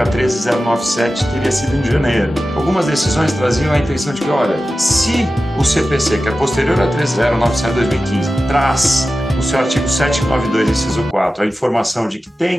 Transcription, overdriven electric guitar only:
X:1
M:4/4
L:1/8
Q:1/4=130
K:G
V:1 name="Overdriven electric guitar"
G, G, B, A D A D B, | G, G, B, A D A D B, | G, G, B, G E G E B, | A, A, A, F A, F D A, |
[G,CEG] [CEG] [G,CEG] [CEG] [G,CEG] [CEG] [G,CEG] [CEG] | [E,CE] [CE] [E,CE] [CE] [E,CE] [CE] [E,CE] [F,A,D] |]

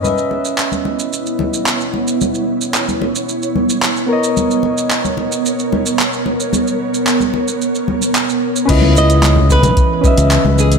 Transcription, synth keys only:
X:1
M:4/4
L:1/8
Q:1/4=111
K:C#dor
V:1 name="Synth keys"
[CBde]8- | [CBde]6- [CBde] [B,Acd]- | [B,Acd]8- | [B,Acd]6- [B,Acd] z |
[CEBd]4- [CEBd] [CBde]3 |]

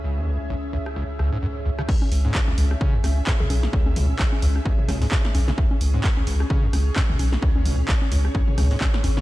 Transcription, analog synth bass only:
X:1
M:4/4
L:1/8
Q:"Swing 16ths" 1/4=130
K:C#m
V:1 name="Analog synth bass" clef=bass
C,,8 | z C,, z C,, z C,, z B,,, | z C,, z C,, z C,, z B,,, | z C,, z C,, z C,, z B,,, |
z C,, z C,, z C,, z G,,, |]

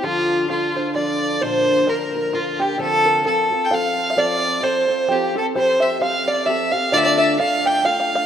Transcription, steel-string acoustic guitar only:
X:1
M:3/4
L:1/8
Q:"Swing" 1/4=131
K:Dm
V:1 name="Steel-string acoustic guitar"
[D,F,DFA]2 [F,DFA] [DFA] [F,DFA]2 | [B,,D,F,B,DB]2 [F,B,DB] [F,B,DB] [F,B,DB] [F,B,DB] | [D,F,CFA]2 [F,CFA] [CFA] [F,CFA]2 | [F,CFA]2 [F,CFA] [CFA] [F,CFA] [CFA] |
[F,CGA]2 [F,CGA]2 [F,CGA] [CGA] | [D,A,DFA]2 [A,DFA]2 [A,DFA]2 |]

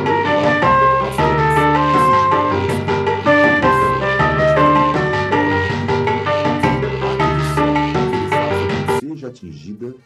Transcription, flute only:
X:1
M:4/4
L:1/8
Q:1/4=160
K:Gm
V:1 name="Flute"
B d d c2 z B A- | A c4 z3 | B d2 c2 d2 e | c2 d2 B3 z |
z8 | z8 |]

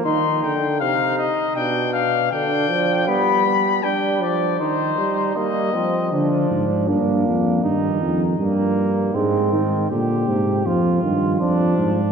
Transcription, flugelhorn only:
X:1
M:4/4
L:1/8
Q:1/4=79
K:Cm
V:1 name="Flugelhorn"
E z E2 D2 D2 | =B, B, D2 E2 _B, C | D2 D2 E2 B,2 | C2 G2 F2 D2 |]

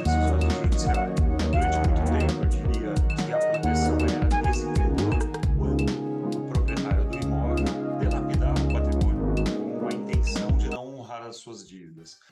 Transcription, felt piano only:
X:1
M:4/4
L:1/16
Q:"Swing 16ths" 1/4=134
K:G#dor
V:1 name="Felt piano"
z2 [A,CEF]4- [A,CEF] [A,CDF]8- [A,CDF] | z2 [A,B,DF]4- [A,B,DF] [A,B,DF] z8 | z2 [A,B,DF]4- [A,B,DF] [A,B,DF]6 [A,B,DF] z2 | z2 [G,B,DE]4- [G,B,DE] [G,B,DE] z8 |
z2 [G,B,DE]4- [G,B,DE] [G,B,DE]8- [G,B,DE] | z2 [A,B,DF]4- [A,B,DF] [A,B,DF] z8 |]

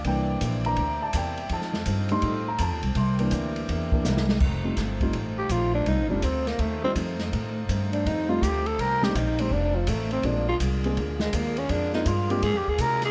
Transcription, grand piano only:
X:1
M:4/4
L:1/8
Q:"Swing" 1/4=165
K:Fmix
V:1 name="Grand piano"
g2 z b2 a g2 | a2 z c'2 b a2 | c'2 z6 | z [G,A,CEF] z [G,A,CEF] z4 |
z [G,A,CEF] z3 [G,A,CEF] z2 | z4 z [G,A,CEF] z2 | z [G,B,CDE] z [G,A,CEG] z4 | [_A,B,CDF] z2 [A,B,CD_A] z4 |
z [_A,B,CDF] z [A,B,CDF] z4 |]
V:2 name="Grand piano"
[=E,B,D]3 [E,B,D] z4 | z3 [G,A,E] z4 | z [=E,B,D]4 [E,B,D] z2 | z8 |
z8 | z8 | z8 | z8 |
z8 |]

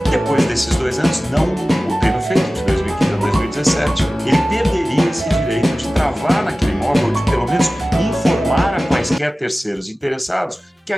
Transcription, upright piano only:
X:1
M:4/4
L:1/8
Q:"Swing" 1/4=183
K:A
V:1 name="Upright piano"
A [CA] z6 | z2 b a f e c B | =G ^G z [_b=b] [=c'^c']2 c' [=c'^c'] | z2 [ga]4 =g e |
[^de]6 z2 | z3 c' b f b f | e c e [^de]2 z3 |]
V:2 name="Upright piano"
[E,A,C]8 | [F,A,D]3 z4 z | z3 [F,G,D]3 z2 | [E,A,C]3 z4 z |
z3 [E,A,C] z4 | [F,G,D]3 z4 z | z3 [E,A,C] z4 |]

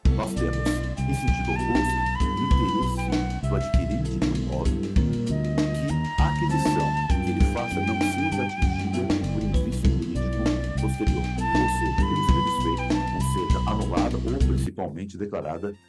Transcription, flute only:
X:1
M:4/4
L:1/16
Q:"Swing 16ths" 1/4=98
K:Clyd
V:1 name="Flute"
z2 d4 g4 a4 b2- | b3 g f2 e4 z6 | z2 _e4 _b4 a4 g2- | g12- g2 z2 |
z2 d4 g4 a4 b2- | b3 g a2 b4 z6 |]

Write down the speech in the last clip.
nós temos, em sentido oposto, o interesse do adquirente de um imóvel em que a aquisição que ele faça não seja atingida por um vício jurídico posterior, ou seja, que não seja desfeita, não seja anulada ou principalmente declarada